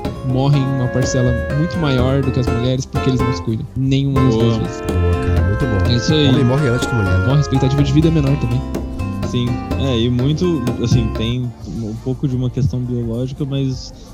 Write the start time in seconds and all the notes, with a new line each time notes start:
0.05 A#1 G#3 C#4 F4 C#5, high bongo, low bongo, high conga
0.28 C#4 F4, high conga
0.52 F3 A#3 C#4 F4 C#5, high bongo, high conga
0.78 high conga
1.01 F3 A#3 C#4 F4 A#4, high bongo, high conga
1.26 D#2, high conga
1.49 D#4 C5, muted steel-string acoustic guitar stroke, high bongo, high conga
1.74 A#3 D#4 F#4 A#4, high conga
1.83 A#4
1.98 F2 D#3 A#3 D#4 F#4 G#4, high bongo, low bongo, high conga
2.22 A#3 D#4 F#4 A4 C5, high conga
2.47 F2 A3 C4 F4 A4 C5, low bongo, high conga
2.95 F2 A3 C4 F4 A4 C5, low bongo, high conga
3.19 F2 A3 C4 F4 A4 C5, low bongo, high conga
4.16 F2 A3 C4 F4 A4 C5, low bongo, high conga
4.40 C3 D#3 A3 C4 F4 A4, high bongo, high conga
4.65 D#4, high conga
4.89 high bongo, high conga
5.12 C2 D#3 A3 C4 F4 C5, high conga
5.37 A4 C5, muted steel-string acoustic guitar stroke, high bongo, high conga, low conga
5.61 D#3 A3 C4 F4, high conga
5.85 A#1 D#3 A3 C4 F4 A4 C5, high bongo, low bongo, high conga
6.09 G#4, high conga
6.33 F3 G#3 C#4 F4 G#4, high bongo, high conga
6.58 F4 A#4 C#5, high conga
6.82 G#4, high bongo, high conga
7.05 F2 G#3 C#4 F4 C#5, high bongo, high conga
7.30 F4 G#4, muted steel-string acoustic guitar stroke, high bongo, high conga
7.54 C#2 G#3 C#4 F4 G#4, high bongo, high conga
7.78 C2 F3 G#3 C#4 F4, high bongo, low bongo, high conga
8.02 C4, high bongo, high conga
8.26 C3 E3 A#3 C4 E4, high bongo, high conga
8.50 E4, high conga
8.75 high bongo, high conga
8.98 G2 E3 A#3 C4 E4 C5, high conga
9.23 muted steel-string acoustic guitar stroke, high bongo, high conga, low conga
9.47 E3 A#3 C4 E4 G4, high conga, low conga
9.71 F2 E3 A#3 C4 E4 C5, high bongo, low bongo, high conga
9.95 high conga
10.19 C3 D#3 A3 C4 F4, high bongo, high conga
10.43 C5, high conga
10.67 F4, high bongo, high conga
10.91 C2 D#3 A3 C4 F4 C5, high bongo, high conga
11.15 muted steel-string acoustic guitar stroke, high bongo, high conga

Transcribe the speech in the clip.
morrem uma parcela muito maior do que as mulheres porque eles não se cuidam. Nenhuma das Boa. duas vezes. Boa, cara, muito bom. É isso aí. Homem morre antes que mulher, né? Morre, a expectativa de vida é menor também. Sim, é, e muito, assim, tem um pouco de uma questão biológica, mas